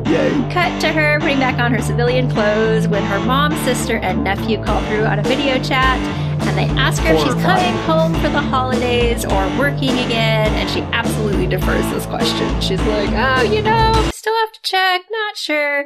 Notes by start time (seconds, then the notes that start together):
0.05 G1 G2 D3 G3
0.34 G1 G2 D3
0.63 G1 G2 D3 G3
0.92 G2 D3
1.20 G1 G2 D3 G3
1.49 F2 G2 D3
1.78 D2 G2 D3
2.07 G1 G2 D3
2.36 A1 A2 E3 A3
2.64 A1 A2 E3
2.93 A1 A2 E3 A3
3.23 C#2 A2 E3
3.51 D1 D2 A2 D3
3.80 C2 D2 A2
4.09 D2 A2
4.38 A1 D2 A2
4.66 G1 G2 D3 G3, kick, open hi-hat
4.95 G1 G2 D3
5.24 G1 G2 D3 G3, snare, open hi-hat
5.53 G2 D3
5.81 G1 G2 D3 G3, kick, open hi-hat
6.11 F2 G2 D3
6.39 D2 G2 D3, snare, open hi-hat
6.69 G1 G2 D3, kick
6.97 A1 A2 E3 A3, kick, open hi-hat
7.26 A1 A2 E3
7.55 A1 A2 E3 A3, snare, open hi-hat
7.85 A1 A2 E3
8.14 D1 D2 A2 D3, kick, open hi-hat
8.43 C2 D2 A2
8.72 D2 A2, snare, open hi-hat
9.00 A1 D2 A2, kick
9.29 G1 G2 D3 G3, kick, open hi-hat
9.59 G1 G2 D3
9.87 G1 G2 D3 G3, snare, open hi-hat
10.17 G2 D3
10.45 G1 G2 D3 G3, kick, open hi-hat
10.74 F2 G2 D3
11.03 D2 G2 D3, snare, open hi-hat
11.32 B1 G2 D3, kick
11.61 A1 A2 E3 A3, kick, open hi-hat
11.91 A1 A2 E3
12.20 A1 A2 E3 A3, snare, open hi-hat
12.49 A1 A2 E3, kick
12.78 D1 D2 A2 D3, kick, open hi-hat
13.07 C2 D2 A2, kick
13.35 D2 A2, snare, open hi-hat
13.64 D1 D2 A2, high tom
13.79 kick
13.94 D1 D2 A2 D3, kick, crash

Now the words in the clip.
yay. Cut to her putting back on her civilian clothes when her mom, sister, and nephew call through on a video chat and they ask her if she's coming home for the holidays or working again. And she absolutely defers this question. She's like, oh, you know, still have to check, not sure.